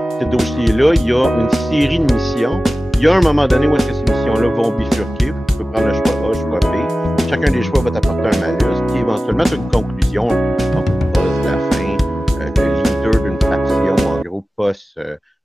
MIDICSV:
0, 0, Header, 1, 4, 480
1, 0, Start_track
1, 0, Tempo, 566038
1, 1773, Time_signature, 4, 2, 24, 8
1, 12064, End_track
2, 0, Start_track
2, 0, Title_t, "Grand piano"
2, 0, Program_c, 0, 0
2, 0, Control_c, 0, 64, 127
2, 0, Note_on_c, 0, 51, 68
2, 0, Note_on_c, 0, 63, 82
2, 0, Note_on_c, 0, 66, 75
2, 0, Note_on_c, 0, 71, 77
2, 0, Note_on_c, 0, 75, 91
2, 299, Note_off_c, 0, 51, 0
2, 379, Note_off_c, 0, 63, 0
2, 380, Note_off_c, 0, 66, 0
2, 382, Note_off_c, 0, 71, 0
2, 411, Note_off_c, 0, 75, 0
2, 1045, Note_on_c, 0, 63, 77
2, 1048, Note_on_c, 0, 66, 69
2, 1052, Note_on_c, 0, 71, 65
2, 1057, Note_on_c, 0, 75, 83
2, 1520, Note_off_c, 0, 63, 0
2, 1521, Note_off_c, 0, 66, 0
2, 1523, Note_off_c, 0, 71, 0
2, 1525, Note_off_c, 0, 75, 0
2, 1763, Note_on_c, 0, 61, 76
2, 1764, Note_on_c, 0, 66, 67
2, 1768, Note_on_c, 0, 68, 67
2, 1772, Note_on_c, 0, 73, 80
2, 1786, Control_c, 0, 64, 0
2, 1919, Control_c, 0, 64, 127
2, 2395, Note_off_c, 0, 61, 0
2, 2396, Note_off_c, 0, 66, 0
2, 2398, Note_off_c, 0, 68, 0
2, 2400, Note_off_c, 0, 73, 0
2, 2968, Note_on_c, 0, 61, 75
2, 2974, Note_on_c, 0, 66, 67
2, 2976, Note_on_c, 0, 68, 74
2, 2980, Note_on_c, 0, 73, 83
2, 3437, Note_off_c, 0, 61, 0
2, 3442, Note_off_c, 0, 68, 0
2, 3444, Note_off_c, 0, 66, 0
2, 3447, Note_off_c, 0, 73, 0
2, 3449, Note_on_c, 0, 61, 82
2, 3453, Note_on_c, 0, 64, 69
2, 3454, Note_on_c, 0, 68, 74
2, 3456, Note_on_c, 0, 49, 69
2, 3459, Note_on_c, 0, 73, 92
2, 3465, Control_c, 0, 64, 0
2, 3616, Control_c, 0, 64, 127
2, 4141, Note_off_c, 0, 49, 0
2, 4219, Note_off_c, 0, 61, 0
2, 4221, Note_off_c, 0, 64, 0
2, 4222, Note_off_c, 0, 68, 0
2, 4224, Note_off_c, 0, 73, 0
2, 4889, Note_on_c, 0, 61, 75
2, 4892, Note_on_c, 0, 64, 71
2, 4895, Note_on_c, 0, 68, 70
2, 4901, Note_on_c, 0, 73, 81
2, 5362, Note_off_c, 0, 61, 0
2, 5363, Note_off_c, 0, 64, 0
2, 5365, Note_off_c, 0, 68, 0
2, 5367, Note_off_c, 0, 73, 0
2, 5607, Note_on_c, 0, 63, 82
2, 5613, Note_on_c, 0, 52, 73
2, 5613, Note_on_c, 0, 64, 73
2, 5617, Note_on_c, 0, 68, 69
2, 5619, Note_on_c, 0, 71, 86
2, 5624, Control_c, 0, 64, 0
2, 5796, Control_c, 0, 64, 127
2, 6237, Note_off_c, 0, 63, 0
2, 6240, Note_off_c, 0, 64, 0
2, 6242, Note_off_c, 0, 68, 0
2, 6243, Note_off_c, 0, 71, 0
2, 6299, Note_off_c, 0, 52, 0
2, 6813, Note_on_c, 0, 76, 61
2, 6821, Note_on_c, 0, 68, 52
2, 6927, Note_off_c, 0, 76, 0
2, 6932, Note_off_c, 0, 68, 0
2, 6938, Note_on_c, 0, 73, 62
2, 6942, Note_on_c, 0, 64, 53
2, 7164, Note_off_c, 0, 73, 0
2, 7166, Note_off_c, 0, 64, 0
2, 7175, Note_on_c, 0, 71, 63
2, 7181, Note_on_c, 0, 63, 52
2, 7279, Note_off_c, 0, 63, 0
2, 7284, Note_off_c, 0, 71, 0
2, 7288, Note_on_c, 0, 61, 77
2, 7292, Note_on_c, 0, 63, 74
2, 7293, Note_on_c, 0, 47, 63
2, 7294, Note_on_c, 0, 66, 71
2, 7297, Note_on_c, 0, 71, 87
2, 7305, Control_c, 0, 64, 0
2, 7442, Control_c, 0, 64, 127
2, 7979, Note_off_c, 0, 47, 0
2, 8059, Note_off_c, 0, 61, 0
2, 8061, Note_off_c, 0, 63, 0
2, 8062, Note_off_c, 0, 66, 0
2, 8063, Note_off_c, 0, 71, 0
2, 8727, Note_on_c, 0, 61, 76
2, 8730, Note_on_c, 0, 63, 69
2, 8734, Note_on_c, 0, 66, 69
2, 8739, Note_on_c, 0, 73, 81
2, 9201, Note_off_c, 0, 61, 0
2, 9202, Note_off_c, 0, 63, 0
2, 9204, Note_off_c, 0, 66, 0
2, 9207, Note_off_c, 0, 73, 0
2, 9449, Note_on_c, 0, 61, 82
2, 9454, Note_on_c, 0, 64, 70
2, 9455, Note_on_c, 0, 49, 71
2, 9457, Note_on_c, 0, 68, 70
2, 9461, Note_on_c, 0, 71, 85
2, 9464, Control_c, 0, 64, 0
2, 9608, Note_off_c, 0, 61, 0
2, 9611, Note_off_c, 0, 64, 0
2, 9612, Note_off_c, 0, 68, 0
2, 9614, Note_off_c, 0, 71, 0
2, 9615, Control_c, 0, 64, 127
2, 9688, Note_on_c, 0, 61, 75
2, 9693, Note_on_c, 0, 64, 69
2, 9697, Note_on_c, 0, 68, 69
2, 9700, Note_on_c, 0, 71, 86
2, 10140, Note_off_c, 0, 49, 0
2, 10318, Note_off_c, 0, 61, 0
2, 10320, Note_off_c, 0, 64, 0
2, 10323, Note_off_c, 0, 68, 0
2, 10324, Note_off_c, 0, 71, 0
2, 10652, Note_on_c, 0, 61, 77
2, 10657, Note_on_c, 0, 64, 70
2, 10659, Note_on_c, 0, 68, 70
2, 10662, Note_on_c, 0, 73, 90
2, 11123, Note_off_c, 0, 61, 0
2, 11126, Note_off_c, 0, 64, 0
2, 11126, Note_off_c, 0, 68, 0
2, 11128, Note_off_c, 0, 73, 0
2, 11369, Note_on_c, 0, 61, 80
2, 11374, Note_on_c, 0, 64, 73
2, 11376, Note_on_c, 0, 49, 71
2, 11376, Note_on_c, 0, 68, 73
2, 11381, Note_on_c, 0, 73, 85
2, 11528, Note_off_c, 0, 61, 0
2, 11530, Note_off_c, 0, 64, 0
2, 11532, Note_off_c, 0, 68, 0
2, 11534, Note_off_c, 0, 73, 0
2, 11607, Note_on_c, 0, 61, 79
2, 11611, Note_on_c, 0, 64, 69
2, 11615, Note_on_c, 0, 68, 72
2, 11619, Note_on_c, 0, 71, 84
2, 12061, Note_off_c, 0, 49, 0
2, 12064, Note_off_c, 0, 61, 0
2, 12064, Note_off_c, 0, 64, 0
2, 12064, Note_off_c, 0, 68, 0
2, 12064, Note_off_c, 0, 71, 0
2, 12064, End_track
3, 0, Start_track
3, 0, Title_t, "Fretless electric bass"
3, 0, Program_c, 1, 35
3, 212, Note_on_c, 1, 39, 79
3, 299, Note_off_c, 1, 39, 0
3, 330, Note_on_c, 1, 39, 97
3, 504, Note_off_c, 1, 39, 0
3, 570, Note_on_c, 1, 37, 83
3, 744, Note_off_c, 1, 37, 0
3, 812, Note_on_c, 1, 39, 86
3, 985, Note_off_c, 1, 39, 0
3, 1052, Note_on_c, 1, 39, 91
3, 1225, Note_off_c, 1, 39, 0
3, 1291, Note_on_c, 1, 39, 87
3, 1465, Note_off_c, 1, 39, 0
3, 1532, Note_on_c, 1, 28, 74
3, 1705, Note_off_c, 1, 28, 0
3, 1774, Note_on_c, 1, 30, 87
3, 1946, Note_off_c, 1, 30, 0
3, 2133, Note_on_c, 1, 30, 87
3, 2219, Note_off_c, 1, 30, 0
3, 2250, Note_on_c, 1, 30, 87
3, 2424, Note_off_c, 1, 30, 0
3, 2489, Note_on_c, 1, 32, 74
3, 2663, Note_off_c, 1, 32, 0
3, 2735, Note_on_c, 1, 30, 90
3, 2907, Note_off_c, 1, 30, 0
3, 2969, Note_on_c, 1, 30, 91
3, 3144, Note_off_c, 1, 30, 0
3, 3212, Note_on_c, 1, 30, 81
3, 3386, Note_off_c, 1, 30, 0
3, 3454, Note_on_c, 1, 37, 91
3, 3800, Note_off_c, 1, 37, 0
3, 4052, Note_on_c, 1, 37, 82
3, 4139, Note_off_c, 1, 37, 0
3, 4175, Note_on_c, 1, 37, 92
3, 4347, Note_off_c, 1, 37, 0
3, 4410, Note_on_c, 1, 37, 77
3, 4584, Note_off_c, 1, 37, 0
3, 4653, Note_on_c, 1, 37, 98
3, 4826, Note_off_c, 1, 37, 0
3, 4891, Note_on_c, 1, 37, 85
3, 5064, Note_off_c, 1, 37, 0
3, 5131, Note_on_c, 1, 37, 85
3, 5305, Note_off_c, 1, 37, 0
3, 5373, Note_on_c, 1, 39, 86
3, 5546, Note_off_c, 1, 39, 0
3, 5611, Note_on_c, 1, 40, 97
3, 5785, Note_off_c, 1, 40, 0
3, 5973, Note_on_c, 1, 40, 88
3, 6060, Note_off_c, 1, 40, 0
3, 6096, Note_on_c, 1, 40, 94
3, 6268, Note_off_c, 1, 40, 0
3, 6332, Note_on_c, 1, 42, 86
3, 6505, Note_off_c, 1, 42, 0
3, 6575, Note_on_c, 1, 40, 94
3, 6747, Note_off_c, 1, 40, 0
3, 6811, Note_on_c, 1, 40, 88
3, 6984, Note_off_c, 1, 40, 0
3, 7056, Note_on_c, 1, 40, 91
3, 7228, Note_off_c, 1, 40, 0
3, 7295, Note_on_c, 1, 35, 88
3, 7640, Note_off_c, 1, 35, 0
3, 7894, Note_on_c, 1, 35, 84
3, 7981, Note_off_c, 1, 35, 0
3, 8016, Note_on_c, 1, 35, 92
3, 8188, Note_off_c, 1, 35, 0
3, 8253, Note_on_c, 1, 35, 77
3, 8426, Note_off_c, 1, 35, 0
3, 8495, Note_on_c, 1, 35, 88
3, 8667, Note_off_c, 1, 35, 0
3, 8734, Note_on_c, 1, 35, 86
3, 8907, Note_off_c, 1, 35, 0
3, 8974, Note_on_c, 1, 35, 80
3, 9147, Note_off_c, 1, 35, 0
3, 9213, Note_on_c, 1, 35, 77
3, 9386, Note_off_c, 1, 35, 0
3, 9454, Note_on_c, 1, 37, 93
3, 9799, Note_off_c, 1, 37, 0
3, 9931, Note_on_c, 1, 37, 93
3, 10105, Note_off_c, 1, 37, 0
3, 10170, Note_on_c, 1, 39, 80
3, 10344, Note_off_c, 1, 39, 0
3, 10414, Note_on_c, 1, 37, 90
3, 10587, Note_off_c, 1, 37, 0
3, 10649, Note_on_c, 1, 37, 84
3, 10824, Note_off_c, 1, 37, 0
3, 10892, Note_on_c, 1, 37, 94
3, 11065, Note_off_c, 1, 37, 0
3, 11133, Note_on_c, 1, 37, 96
3, 11306, Note_off_c, 1, 37, 0
3, 11372, Note_on_c, 1, 37, 99
3, 11718, Note_off_c, 1, 37, 0
3, 11853, Note_on_c, 1, 37, 105
3, 12026, Note_off_c, 1, 37, 0
3, 12064, End_track
4, 0, Start_track
4, 0, Title_t, "Drums"
4, 88, Note_on_c, 9, 42, 63
4, 173, Note_off_c, 9, 42, 0
4, 330, Note_on_c, 9, 42, 90
4, 332, Note_on_c, 9, 38, 96
4, 415, Note_off_c, 9, 42, 0
4, 417, Note_off_c, 9, 38, 0
4, 570, Note_on_c, 9, 36, 90
4, 574, Note_on_c, 9, 42, 77
4, 654, Note_off_c, 9, 36, 0
4, 659, Note_off_c, 9, 42, 0
4, 813, Note_on_c, 9, 36, 81
4, 817, Note_on_c, 9, 42, 98
4, 898, Note_off_c, 9, 36, 0
4, 901, Note_off_c, 9, 42, 0
4, 1052, Note_on_c, 9, 42, 69
4, 1136, Note_off_c, 9, 42, 0
4, 1293, Note_on_c, 9, 42, 80
4, 1295, Note_on_c, 9, 38, 96
4, 1378, Note_off_c, 9, 42, 0
4, 1380, Note_off_c, 9, 38, 0
4, 1533, Note_on_c, 9, 42, 65
4, 1617, Note_off_c, 9, 42, 0
4, 1772, Note_on_c, 9, 42, 76
4, 1773, Note_on_c, 9, 36, 102
4, 1856, Note_off_c, 9, 42, 0
4, 1858, Note_off_c, 9, 36, 0
4, 2008, Note_on_c, 9, 42, 67
4, 2093, Note_off_c, 9, 42, 0
4, 2249, Note_on_c, 9, 42, 93
4, 2251, Note_on_c, 9, 38, 97
4, 2334, Note_off_c, 9, 42, 0
4, 2336, Note_off_c, 9, 38, 0
4, 2491, Note_on_c, 9, 36, 87
4, 2494, Note_on_c, 9, 42, 79
4, 2575, Note_off_c, 9, 36, 0
4, 2578, Note_off_c, 9, 42, 0
4, 2733, Note_on_c, 9, 36, 82
4, 2734, Note_on_c, 9, 42, 95
4, 2818, Note_off_c, 9, 36, 0
4, 2819, Note_off_c, 9, 42, 0
4, 2970, Note_on_c, 9, 36, 78
4, 2971, Note_on_c, 9, 42, 68
4, 3055, Note_off_c, 9, 36, 0
4, 3056, Note_off_c, 9, 42, 0
4, 3212, Note_on_c, 9, 42, 80
4, 3215, Note_on_c, 9, 38, 99
4, 3297, Note_off_c, 9, 42, 0
4, 3299, Note_off_c, 9, 38, 0
4, 3451, Note_on_c, 9, 42, 62
4, 3453, Note_on_c, 9, 36, 95
4, 3535, Note_off_c, 9, 42, 0
4, 3538, Note_off_c, 9, 36, 0
4, 3694, Note_on_c, 9, 42, 76
4, 3778, Note_off_c, 9, 42, 0
4, 3932, Note_on_c, 9, 42, 64
4, 4016, Note_off_c, 9, 42, 0
4, 4167, Note_on_c, 9, 42, 90
4, 4169, Note_on_c, 9, 38, 97
4, 4252, Note_off_c, 9, 42, 0
4, 4254, Note_off_c, 9, 38, 0
4, 4409, Note_on_c, 9, 36, 86
4, 4409, Note_on_c, 9, 42, 77
4, 4493, Note_off_c, 9, 36, 0
4, 4493, Note_off_c, 9, 42, 0
4, 4652, Note_on_c, 9, 36, 83
4, 4653, Note_on_c, 9, 42, 100
4, 4737, Note_off_c, 9, 36, 0
4, 4738, Note_off_c, 9, 42, 0
4, 4892, Note_on_c, 9, 42, 72
4, 4977, Note_off_c, 9, 42, 0
4, 5131, Note_on_c, 9, 42, 83
4, 5133, Note_on_c, 9, 38, 99
4, 5216, Note_off_c, 9, 42, 0
4, 5218, Note_off_c, 9, 38, 0
4, 5370, Note_on_c, 9, 42, 64
4, 5455, Note_off_c, 9, 42, 0
4, 5611, Note_on_c, 9, 42, 76
4, 5612, Note_on_c, 9, 36, 102
4, 5696, Note_off_c, 9, 42, 0
4, 5697, Note_off_c, 9, 36, 0
4, 5847, Note_on_c, 9, 42, 66
4, 5932, Note_off_c, 9, 42, 0
4, 6090, Note_on_c, 9, 42, 88
4, 6092, Note_on_c, 9, 38, 93
4, 6175, Note_off_c, 9, 42, 0
4, 6177, Note_off_c, 9, 38, 0
4, 6331, Note_on_c, 9, 36, 94
4, 6332, Note_on_c, 9, 42, 80
4, 6416, Note_off_c, 9, 36, 0
4, 6417, Note_off_c, 9, 42, 0
4, 6573, Note_on_c, 9, 42, 97
4, 6575, Note_on_c, 9, 36, 83
4, 6658, Note_off_c, 9, 42, 0
4, 6659, Note_off_c, 9, 36, 0
4, 6812, Note_on_c, 9, 36, 83
4, 6812, Note_on_c, 9, 42, 70
4, 6897, Note_off_c, 9, 36, 0
4, 6897, Note_off_c, 9, 42, 0
4, 7055, Note_on_c, 9, 42, 82
4, 7058, Note_on_c, 9, 38, 94
4, 7140, Note_off_c, 9, 42, 0
4, 7142, Note_off_c, 9, 38, 0
4, 7290, Note_on_c, 9, 42, 68
4, 7295, Note_on_c, 9, 36, 95
4, 7375, Note_off_c, 9, 42, 0
4, 7379, Note_off_c, 9, 36, 0
4, 7534, Note_on_c, 9, 42, 73
4, 7618, Note_off_c, 9, 42, 0
4, 7775, Note_on_c, 9, 42, 65
4, 7860, Note_off_c, 9, 42, 0
4, 8014, Note_on_c, 9, 42, 90
4, 8016, Note_on_c, 9, 38, 96
4, 8099, Note_off_c, 9, 42, 0
4, 8101, Note_off_c, 9, 38, 0
4, 8253, Note_on_c, 9, 36, 86
4, 8256, Note_on_c, 9, 42, 76
4, 8338, Note_off_c, 9, 36, 0
4, 8341, Note_off_c, 9, 42, 0
4, 8496, Note_on_c, 9, 36, 86
4, 8496, Note_on_c, 9, 42, 101
4, 8580, Note_off_c, 9, 42, 0
4, 8581, Note_off_c, 9, 36, 0
4, 8731, Note_on_c, 9, 42, 71
4, 8816, Note_off_c, 9, 42, 0
4, 8976, Note_on_c, 9, 38, 56
4, 9061, Note_off_c, 9, 38, 0
4, 9095, Note_on_c, 9, 48, 57
4, 9180, Note_off_c, 9, 48, 0
4, 9214, Note_on_c, 9, 45, 80
4, 9299, Note_off_c, 9, 45, 0
4, 9336, Note_on_c, 9, 43, 77
4, 9421, Note_off_c, 9, 43, 0
4, 9454, Note_on_c, 9, 36, 98
4, 9455, Note_on_c, 9, 49, 82
4, 9539, Note_off_c, 9, 36, 0
4, 9540, Note_off_c, 9, 49, 0
4, 9693, Note_on_c, 9, 42, 67
4, 9778, Note_off_c, 9, 42, 0
4, 9933, Note_on_c, 9, 42, 92
4, 9935, Note_on_c, 9, 38, 100
4, 10018, Note_off_c, 9, 42, 0
4, 10020, Note_off_c, 9, 38, 0
4, 10170, Note_on_c, 9, 36, 91
4, 10173, Note_on_c, 9, 42, 76
4, 10255, Note_off_c, 9, 36, 0
4, 10258, Note_off_c, 9, 42, 0
4, 10413, Note_on_c, 9, 36, 82
4, 10415, Note_on_c, 9, 42, 98
4, 10497, Note_off_c, 9, 36, 0
4, 10500, Note_off_c, 9, 42, 0
4, 10649, Note_on_c, 9, 42, 71
4, 10650, Note_on_c, 9, 36, 85
4, 10734, Note_off_c, 9, 36, 0
4, 10734, Note_off_c, 9, 42, 0
4, 10893, Note_on_c, 9, 42, 87
4, 10896, Note_on_c, 9, 38, 102
4, 10978, Note_off_c, 9, 42, 0
4, 10981, Note_off_c, 9, 38, 0
4, 11132, Note_on_c, 9, 42, 68
4, 11134, Note_on_c, 9, 36, 87
4, 11216, Note_off_c, 9, 42, 0
4, 11219, Note_off_c, 9, 36, 0
4, 11373, Note_on_c, 9, 36, 104
4, 11373, Note_on_c, 9, 42, 78
4, 11457, Note_off_c, 9, 36, 0
4, 11458, Note_off_c, 9, 42, 0
4, 11613, Note_on_c, 9, 42, 66
4, 11697, Note_off_c, 9, 42, 0
4, 11850, Note_on_c, 9, 42, 92
4, 11852, Note_on_c, 9, 38, 101
4, 11935, Note_off_c, 9, 42, 0
4, 11937, Note_off_c, 9, 38, 0
4, 12064, End_track
0, 0, End_of_file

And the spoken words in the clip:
Ces dossiers-là, il y a une série de missions il y a un moment donné où est-ce que ces missions-là vont bifurquer. tu peux prendre le choix A, choix B. Chacun des choix va t'apporter un malus. Puis éventuellement, tu as une conclusion, une sorte de poste de la fin. Euh, le leader d'une faction, en gros, poste euh,